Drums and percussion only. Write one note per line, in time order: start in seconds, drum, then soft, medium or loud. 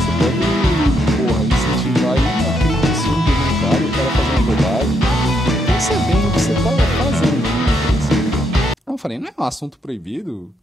0.20 snare loud
0.20 open hi-hat medium
0.42 open hi-hat medium
0.64 kick medium
0.64 open hi-hat medium
0.86 kick medium
0.86 open hi-hat medium
0.98 snare soft
1.07 snare loud
1.07 open hi-hat medium
1.29 open hi-hat medium
1.51 kick loud
1.51 open hi-hat medium
1.73 open hi-hat medium
1.95 snare loud
1.95 open hi-hat medium
2.17 kick loud
2.17 open hi-hat medium
2.39 open hi-hat medium
2.61 kick medium
2.61 open hi-hat medium
2.83 snare loud
2.83 open hi-hat medium
3.05 open hi-hat medium
3.27 kick loud
3.27 open hi-hat medium
3.49 open hi-hat medium
3.71 snare medium
3.71 open hi-hat medium
3.93 open hi-hat medium
4.15 kick medium
4.15 open hi-hat medium
4.37 kick medium
4.37 open hi-hat medium
4.49 snare soft
4.59 snare loud
4.59 open hi-hat medium
4.81 open hi-hat medium
5.03 kick loud
5.03 open hi-hat medium
5.26 open hi-hat medium
5.47 snare medium
5.47 open hi-hat medium
5.69 kick loud
5.69 open hi-hat medium
5.91 open hi-hat medium
6.13 kick medium
6.13 open hi-hat medium
6.36 snare loud
6.36 open hi-hat medium
6.58 open hi-hat medium
6.79 kick loud
6.79 open hi-hat medium
7.01 open hi-hat medium
7.24 snare loud
7.24 open hi-hat medium
7.45 open hi-hat medium
7.67 kick medium
7.67 open hi-hat medium
7.89 kick medium
7.89 open hi-hat medium
8.11 snare loud
8.11 open hi-hat medium
8.33 open hi-hat soft
8.55 kick loud
8.55 open hi-hat medium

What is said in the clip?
Você pode, porra, incentivar aí uma crise de ciúme de algum cara e o cara fazer uma bobagem. Então, pensa bem no que você tá fazendo, né? Então, assim, eu falei, não é um assunto proibido.